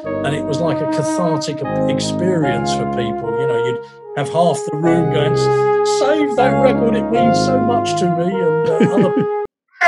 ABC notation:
X:1
M:3/4
L:1/8
Q:1/4=76
K:Dblyd
V:1 name="Trumpet"
e z3 a z | a z4 z | a z3 a z | [K:Fdor] f z4 z |]
V:2 name="Flugelhorn"
d z3 e z | f z4 z | _g z3 f z | [K:Fdor] f z4 z |]
V:3 name="French horn"
B z3 c z | d z4 z | e z3 d z | [K:Fdor] c z4 z |]
V:4 name="Trombone"
E4 C E | F2 B z A2 | A4 D E | [K:Fdor] F3 B A2 |]
V:5 name="Tuba" clef=bass
G,,,2 z2 A,,,2 | D,,2 z4 | C,,2 z2 D,,2 | [K:Fdor] A,,,2 z4 |]